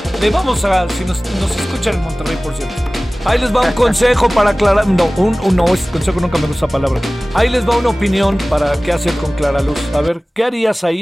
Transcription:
Already playing: analog synth pad F3 D4 A4 C5, tenor saxophone C4
0.05 analog synth bass A#1, kick, snare, closed hi-hat
0.14 snare, closed hi-hat, high bongo
0.22 snare, closed hi-hat
0.31 kick, snare, closed hi-hat
0.39 snare, closed hi-hat
0.48 snare
0.56 kick, closed hi-hat, high bongo
0.65 snare, closed hi-hat
0.73 closed hi-hat
0.90 snare, closed hi-hat
0.99 closed hi-hat, high bongo
1.07 kick, snare, closed hi-hat
1.24 snare, closed hi-hat
1.28 snare, closed hi-hat
1.34 snare, closed hi-hat
1.37 snare, closed hi-hat
1.41 analog synth bass F2, kick, snare, closed hi-hat
1.46 snare, closed hi-hat
1.50 snare, closed hi-hat, high bongo
1.55 snare, closed hi-hat
1.58 tenor saxophone G4, snare, closed hi-hat
1.62 snare, closed hi-hat
1.67 snare, closed hi-hat
1.75 analog synth bass A#1, snare, closed hi-hat
1.84 snare
1.92 analog synth bass F1, analog synth pad F3 D#4 G4 A#4, tenor saxophone F4, kick, closed hi-hat, high bongo
2.02 closed hi-hat
2.10 closed hi-hat
2.26 tenor saxophone D#4, snare, closed hi-hat
2.36 high bongo
2.44 closed hi-hat
2.60 tenor saxophone F4, closed hi-hat
2.69 snare
2.77 analog synth bass D#1, kick, closed hi-hat
2.86 high bongo
2.94 snare, closed hi-hat
3.03 kick
3.12 snare, closed hi-hat
3.20 snare
3.28 tenor saxophone D#4, kick, closed hi-hat, high bongo
3.38 snare
3.46 closed hi-hat
3.63 snare, closed hi-hat
3.71 high bongo
3.80 kick, closed hi-hat
3.90 tenor saxophone D4
3.97 tenor saxophone C4, closed hi-hat
4.14 kick, closed hi-hat
4.22 snare, high bongo
4.31 snare, closed hi-hat
4.48 analog synth bass F1, snare, closed hi-hat
4.56 snare
4.65 analog synth bass F1, tenor saxophone C4, analog synth pad F4, kick, closed hi-hat, high bongo
4.74 closed hi-hat
4.82 closed hi-hat
4.99 snare, closed hi-hat
5.08 high bongo
5.16 closed hi-hat
5.33 closed hi-hat
5.42 snare
5.50 analog synth bass D#1, kick, closed hi-hat
5.59 high bongo
5.67 snare, closed hi-hat
5.76 kick
5.84 snare, closed hi-hat
5.93 snare
6.01 kick, closed hi-hat, high bongo
6.10 snare
6.18 closed hi-hat
6.35 snare, closed hi-hat
6.45 high bongo
6.53 kick, snare, closed hi-hat
6.70 closed hi-hat
6.87 analog synth bass A#1, kick, closed hi-hat
6.95 snare, high bongo
7.03 tenor saxophone G4, snare, closed hi-hat
7.21 analog synth bass D#1, snare, closed hi-hat
7.29 snare
7.37 analog synth bass C2, analog synth pad F3 D4 C5, tenor saxophone F4, kick, closed hi-hat, high bongo
7.47 closed hi-hat
7.54 closed hi-hat
7.71 tenor saxophone E4, snare, closed hi-hat
7.81 high bongo
7.88 closed hi-hat
8.06 tenor saxophone D4, closed hi-hat
8.13 tenor saxophone E4, snare
8.20 analog synth bass A#1, tenor saxophone D4, kick, closed hi-hat
8.32 high bongo
8.40 snare, closed hi-hat
8.49 kick
8.57 snare, closed hi-hat
8.65 snare
8.74 kick, closed hi-hat, high bongo
8.83 snare
8.91 closed hi-hat
9.08 snare, closed hi-hat
9.17 high bongo
9.25 kick, closed hi-hat
9.42 closed hi-hat
9.58 kick, closed hi-hat
9.67 snare, high bongo
9.76 snare, closed hi-hat
9.93 analog synth bass C2, snare, closed hi-hat
10.03 snare

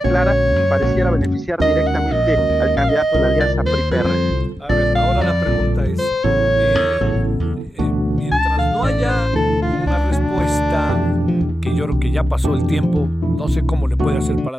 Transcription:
0.04 fingered electric bass A#1, tine electric piano D3 G#3 A#3 C#4 F#4, soprano saxophone C#5
0.56 fingered electric bass F#2
0.82 fingered electric bass A#1, tine electric piano D3 G#3 A#3 C#4 F#4
0.95 fingered electric bass A#1
1.21 fingered electric bass F#2
1.47 muted fingered electric bass stroke
1.59 fingered electric bass D#2, tine electric piano D#3 G#3 C#4 F#4 A#4, soprano saxophone D#5
1.87 soprano saxophone F#5
2.11 fingered electric bass A#1, soprano saxophone D#5
2.37 fingered electric bass D#2, tine electric piano D#3 G#3 C#4 F#4 A#4
2.49 fingered electric bass D#2
2.76 fingered electric bass A#1, soprano saxophone F5
2.89 soprano saxophone D#5
3.02 muted fingered electric bass stroke
3.14 fingered electric bass C2, tine electric piano D3 G3 C4 F4 A#4
3.40 soprano saxophone D5
3.66 fingered electric bass D#2, soprano saxophone C5
3.91 fingered electric bass F2, tine electric piano D3 G3 C4 F4 A4, soprano saxophone C5
4.04 fingered electric bass F2
4.30 fingered electric bass C2
4.57 muted fingered electric bass stroke
4.69 fingered electric bass A#1, tine electric piano D3 G3 C4 F4 A4, soprano saxophone D5
4.95 soprano saxophone F5
5.21 fingered electric bass F2, soprano saxophone D5
5.46 fingered electric bass A#1, tine electric piano D3 G3 C4 F4 A4
5.59 fingered electric bass A#1
5.85 fingered electric bass F2
5.98 soprano saxophone C5
6.11 muted fingered electric bass stroke
6.24 fingered electric bass A1, tine electric piano C#3 F#3 B3 E4 A4, soprano saxophone C#5
6.75 fingered electric bass E2
7.01 fingered electric bass A1, tine electric piano C#3 F#3 B3 E4 A4
7.14 fingered electric bass A1
7.40 fingered electric bass E2
7.66 muted fingered electric bass stroke
7.78 fingered electric bass D2, tine electric piano B2 E3 A3 D4 F#4
8.18 fingered electric bass D3
8.31 fingered electric bass C#2, soprano saxophone A5
8.57 fingered electric bass D2, tine electric piano B2 E3 A3 D4 A4, soprano saxophone F5
8.82 fingered electric bass A1, soprano saxophone D5
9.09 soprano saxophone C5
9.33 fingered electric bass D2, tine electric piano B2 E3 A3 D4 E4, soprano saxophone A4
9.62 soprano saxophone F4
9.73 fingered electric bass D3
9.86 fingered electric bass C#2, soprano saxophone D4
10.11 fingered electric bass D2, tine electric piano B2 E3 A3 D4 F#4, soprano saxophone D4
10.38 fingered electric bass D2
10.89 fingered electric bass F2, tine electric piano B2 E3 A3 D4 G4
11.28 fingered electric bass F3
11.41 fingered electric bass E2
11.66 fingered electric bass F2, tine electric piano B2 E3 A3 D4 G4
11.92 fingered electric bass C2
12.44 fingered electric bass F2, tine electric piano B2 E3 A3 D4 G4
12.83 fingered electric bass F3
12.96 fingered electric bass E2
13.22 fingered electric bass F2, tine electric piano B2 E3 A3 D4 E4
13.47 fingered electric bass C2
13.99 fingered electric bass D2, tine electric piano B2 E3 A3 D4 F#4
14.38 fingered electric bass D3

